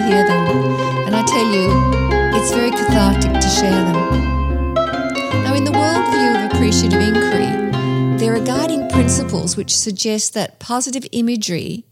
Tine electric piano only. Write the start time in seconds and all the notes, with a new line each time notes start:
0.48 C3
1.68 C2
2.89 C2
4.10 C#2
5.33 G#2
6.52 F2
7.71 C3
8.93 F2